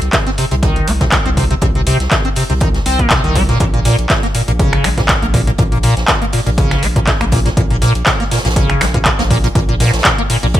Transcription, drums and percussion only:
0.01 closed hi-hat soft
0.13 kick loud
0.13 snare loud
0.13 clap loud
0.13 closed hi-hat medium
0.26 snare soft
0.26 closed hi-hat soft
0.38 closed hi-hat medium
0.38 open hi-hat loud
0.51 closed hi-hat soft
0.63 kick loud
0.63 closed hi-hat medium
0.76 closed hi-hat soft
0.87 closed hi-hat medium
0.87 open hi-hat loud
1.00 kick medium
1.00 snare soft
1.00 closed hi-hat medium
1.12 kick loud
1.12 snare loud
1.12 clap loud
1.12 closed hi-hat medium
1.26 closed hi-hat soft
1.37 kick medium
1.37 closed hi-hat medium
1.37 open hi-hat loud
1.51 closed hi-hat soft
1.61 kick loud
1.61 closed hi-hat medium
1.75 closed hi-hat soft
1.87 closed hi-hat medium
1.87 open hi-hat loud
2.00 snare soft
2.00 closed hi-hat medium
2.11 kick loud
2.11 snare loud
2.11 clap loud
2.11 closed hi-hat medium
2.25 closed hi-hat soft
2.35 open hi-hat medium
2.35 open hi-hat loud
2.50 closed hi-hat soft
2.60 kick loud
2.60 closed hi-hat medium
2.74 snare soft
2.74 closed hi-hat soft
2.86 closed hi-hat medium
2.86 open hi-hat loud
2.99 kick medium
2.99 closed hi-hat medium
3.10 kick loud
3.10 snare loud
3.10 clap loud
3.10 closed hi-hat medium
3.24 closed hi-hat soft
3.35 kick medium
3.35 closed hi-hat medium
3.35 open hi-hat loud
3.49 snare soft
3.49 closed hi-hat soft
3.60 kick loud
3.60 closed hi-hat medium
3.74 closed hi-hat soft
3.85 snare medium
3.85 closed hi-hat medium
3.85 open hi-hat loud
3.98 closed hi-hat soft
3.98 closed hi-hat medium
4.09 kick loud
4.09 snare loud
4.09 clap loud
4.09 closed hi-hat medium
4.23 snare soft
4.23 closed hi-hat soft
4.34 closed hi-hat medium
4.34 open hi-hat loud
4.48 closed hi-hat soft
4.59 kick loud
4.59 closed hi-hat medium
4.73 finger snap medium
4.73 closed hi-hat soft
4.84 finger snap medium
4.84 closed hi-hat medium
4.84 open hi-hat loud
4.98 kick medium
4.98 snare soft
4.98 closed hi-hat soft
5.09 kick loud
5.09 snare loud
5.09 clap loud
5.09 closed hi-hat medium
5.23 closed hi-hat soft
5.34 kick medium
5.34 closed hi-hat medium
5.34 open hi-hat loud
5.47 closed hi-hat soft
5.58 kick loud
5.58 closed hi-hat medium
5.72 closed hi-hat soft
5.83 closed hi-hat medium
5.83 open hi-hat loud
5.97 snare soft
5.97 closed hi-hat soft
6.08 kick loud
6.08 snare loud
6.08 clap loud
6.08 closed hi-hat medium
6.22 closed hi-hat soft
6.32 open hi-hat medium
6.32 open hi-hat loud
6.47 closed hi-hat medium
6.58 kick loud
6.58 closed hi-hat medium
6.58 closed hi-hat loud
6.71 finger snap medium
6.71 snare medium
6.71 closed hi-hat soft
6.83 closed hi-hat medium
6.83 open hi-hat medium
6.96 kick medium
6.96 closed hi-hat medium
7.07 kick loud
7.07 snare loud
7.07 clap loud
7.07 closed hi-hat medium
7.21 finger snap medium
7.21 closed hi-hat soft
7.32 kick medium
7.32 closed hi-hat medium
7.32 open hi-hat loud
7.46 snare soft
7.46 closed hi-hat soft
7.57 kick loud
7.57 closed hi-hat medium
7.70 closed hi-hat soft
7.81 snare medium
7.81 closed hi-hat medium
7.81 open hi-hat loud
7.95 closed hi-hat medium
7.95 closed hi-hat soft
8.06 kick loud
8.06 snare loud
8.06 clap loud
8.06 closed hi-hat medium
8.20 snare soft
8.20 closed hi-hat soft
8.31 snare medium
8.31 closed hi-hat medium
8.31 open hi-hat loud
8.37 snare medium
8.37 closed hi-hat medium
8.45 snare medium
8.45 closed hi-hat soft
8.45 closed hi-hat medium
8.50 snare loud
8.50 closed hi-hat medium
8.56 kick loud
8.56 closed hi-hat medium
8.70 finger snap medium
8.70 closed hi-hat soft
8.81 finger snap medium
8.81 snare medium
8.81 closed hi-hat medium
8.81 open hi-hat loud
8.94 kick medium
8.94 closed hi-hat medium
9.05 kick loud
9.05 clap loud
9.05 closed hi-hat medium
9.19 snare loud
9.19 closed hi-hat soft
9.19 closed hi-hat medium
9.30 kick medium
9.30 open hi-hat loud
9.44 closed hi-hat medium
9.55 kick loud
9.55 closed hi-hat medium
9.69 closed hi-hat soft
9.80 snare medium
9.80 closed hi-hat medium
9.80 open hi-hat loud
9.86 snare medium
9.86 closed hi-hat medium
9.93 snare loud
9.93 closed hi-hat medium
9.99 snare medium
9.99 closed hi-hat medium
10.05 kick loud
10.05 snare loud
10.05 clap loud
10.05 closed hi-hat medium
10.18 closed hi-hat soft
10.29 open hi-hat medium
10.29 open hi-hat loud
10.43 closed hi-hat medium
10.54 kick loud
10.54 closed hi-hat medium

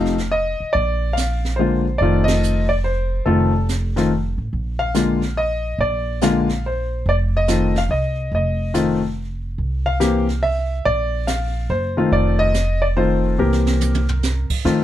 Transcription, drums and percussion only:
0.05 snare soft
0.18 snare soft
0.76 brush sweep soft
1.17 snare medium
1.17 hi-hat pedal medium
1.45 snare soft
2.02 brush sweep soft
2.28 snare medium
2.28 ride medium
2.43 hi-hat pedal medium
3.27 brush sweep soft
3.69 snare medium
3.69 hi-hat pedal soft
3.97 snare soft
4.53 brush sweep soft
4.94 snare medium
4.94 hi-hat pedal medium
5.22 snare soft
5.80 brush sweep soft
6.21 snare medium
6.21 hi-hat pedal soft
6.49 snare soft
7.06 brush sweep soft
7.48 snare medium
7.48 hi-hat pedal medium
7.76 snare soft
8.32 brush sweep soft
8.74 snare medium
8.74 hi-hat pedal soft
9.59 brush sweep soft
10.00 snare medium
10.00 hi-hat pedal soft
10.29 snare soft
10.86 brush sweep soft
11.27 snare medium
11.27 hi-hat pedal medium
12.12 brush sweep soft
12.54 snare medium
12.54 hi-hat pedal soft
13.53 snare soft
13.67 snare medium
13.81 hi-hat pedal soft
13.81 high tom medium
13.95 high tom medium
14.09 floor tom medium
14.23 snare medium
14.23 hi-hat pedal medium
14.50 kick medium
14.50 crash medium
14.65 brush sweep soft
14.65 snare soft

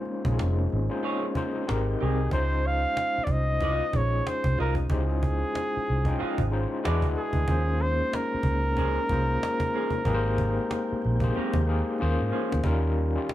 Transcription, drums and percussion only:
0.05 cajon slap soft
0.25 cajon bass loud
0.39 cajon slap medium
0.59 cajon slap soft
0.70 cajon slap soft
0.72 cajon slap soft
0.92 cajon slap soft
1.03 cajon slap soft
1.35 cajon bass medium
1.52 cajon slap soft
1.69 cajon slap loud
2.21 cajon slap soft
2.31 cajon bass loud
2.53 cajon slap soft
2.63 cajon slap soft
2.86 cajon slap soft
2.97 cajon slap medium
3.27 cajon bass medium
3.61 cajon bass medium
3.93 cajon bass medium
4.27 cajon slap loud
4.44 cajon bass medium
4.59 cajon slap soft
4.75 cajon bass medium
4.90 cajon bass loud
5.11 cajon slap soft
5.23 cajon bass medium
5.44 cajon slap soft
5.55 cajon slap medium
5.87 cajon slap soft
6.05 cajon bass medium
6.20 cajon slap soft
6.38 cajon bass medium
6.51 cajon slap soft
6.85 cajon slap loud
7.02 cajon bass medium
7.17 cajon slap soft
7.33 cajon bass medium
7.48 cajon bass loud
7.69 cajon slap soft
7.79 cajon slap soft
8.02 cajon slap soft
8.13 cajon slap medium
8.43 cajon bass medium
8.77 cajon bass medium
9.09 cajon bass medium
9.43 cajon slap loud
9.60 cajon bass loud
9.75 cajon slap soft
9.90 cajon bass medium
10.05 cajon bass loud
10.27 cajon slap soft
10.38 cajon bass medium
10.60 cajon slap soft
10.71 cajon slap medium
11.02 cajon slap soft
11.04 cajon slap soft
11.20 cajon bass medium
11.35 cajon slap soft
11.54 cajon bass loud
11.99 cajon slap soft
12.33 cajon slap soft
12.52 cajon slap medium
12.64 cajon bass loud
12.95 cajon slap soft
13.29 cajon slap medium

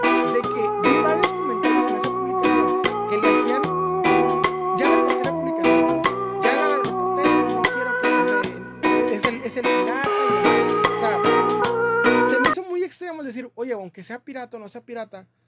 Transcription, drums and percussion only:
0.04 open hi-hat medium
0.28 closed hi-hat medium
0.44 kick loud
0.44 closed hi-hat medium
0.84 closed hi-hat medium
1.08 closed hi-hat soft
1.23 kick loud
1.23 cross-stick loud
1.23 closed hi-hat loud
1.63 closed hi-hat medium
1.88 closed hi-hat medium
2.04 kick loud
2.04 closed hi-hat medium
2.44 closed hi-hat medium
2.68 closed hi-hat soft
2.84 kick loud
2.84 cross-stick loud
2.84 closed hi-hat loud
3.24 open hi-hat medium
3.48 closed hi-hat medium
3.64 kick loud
3.64 closed hi-hat medium
4.05 closed hi-hat medium
4.29 closed hi-hat soft
4.44 kick loud
4.44 cross-stick loud
4.44 closed hi-hat loud
4.85 closed hi-hat medium
5.09 cross-stick medium
5.09 closed hi-hat medium
5.24 kick loud
5.24 closed hi-hat medium
5.64 closed hi-hat medium
5.89 closed hi-hat soft
6.04 kick loud
6.04 cross-stick loud
6.04 closed hi-hat loud
6.44 open hi-hat medium
6.69 closed hi-hat soft
6.84 kick loud
6.84 closed hi-hat medium
7.25 closed hi-hat medium
7.49 closed hi-hat soft
7.64 kick medium
7.64 cross-stick loud
7.64 closed hi-hat medium
8.04 closed hi-hat medium
8.28 closed hi-hat medium
8.43 kick loud
8.43 closed hi-hat medium
8.84 closed hi-hat medium
9.08 closed hi-hat soft
9.23 kick loud
9.23 cross-stick loud
9.23 closed hi-hat medium
9.63 open hi-hat medium
9.87 closed hi-hat medium
10.04 kick loud
10.04 crash loud
10.45 closed hi-hat medium
10.69 closed hi-hat soft
10.84 kick loud
10.84 cross-stick loud
10.84 closed hi-hat loud
11.24 kick medium
11.24 closed hi-hat medium
11.49 closed hi-hat medium
11.64 kick loud
11.64 closed hi-hat loud
12.04 closed hi-hat medium
12.29 closed hi-hat soft
12.44 kick loud
12.44 cross-stick loud
12.44 closed hi-hat medium

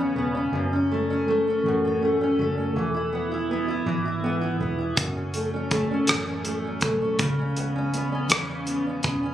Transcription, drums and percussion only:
4.97 kick medium
4.97 closed hi-hat medium
5.34 closed hi-hat soft
5.71 kick medium
5.71 closed hi-hat soft
6.07 cross-stick medium
6.07 closed hi-hat medium
6.45 closed hi-hat soft
6.81 kick medium
6.81 closed hi-hat soft
7.19 kick medium
7.19 closed hi-hat medium
7.57 closed hi-hat soft
7.94 closed hi-hat soft
8.30 cross-stick medium
8.30 closed hi-hat medium
8.67 closed hi-hat soft
9.03 kick medium
9.03 closed hi-hat soft

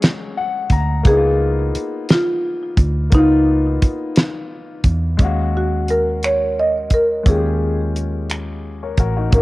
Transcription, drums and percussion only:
0.02 snare loud
0.02 closed hi-hat medium
0.70 kick medium
0.70 closed hi-hat medium
1.05 kick loud
1.05 closed hi-hat medium
1.75 closed hi-hat medium
2.09 snare loud
2.09 closed hi-hat medium
2.77 kick medium
2.77 closed hi-hat medium
3.12 kick loud
3.12 closed hi-hat medium
3.82 kick medium
3.82 closed hi-hat medium
4.16 snare loud
4.16 closed hi-hat medium
4.84 kick medium
4.84 closed hi-hat medium
5.19 kick loud
5.19 closed hi-hat medium
5.88 closed hi-hat medium
6.23 finger snap loud
6.23 closed hi-hat medium
6.90 kick medium
6.90 closed hi-hat medium
7.26 kick loud
7.26 closed hi-hat medium
7.96 closed hi-hat medium
8.30 finger snap loud
8.30 closed hi-hat medium
8.97 kick medium
8.97 closed hi-hat medium
9.32 kick loud
9.32 closed hi-hat medium

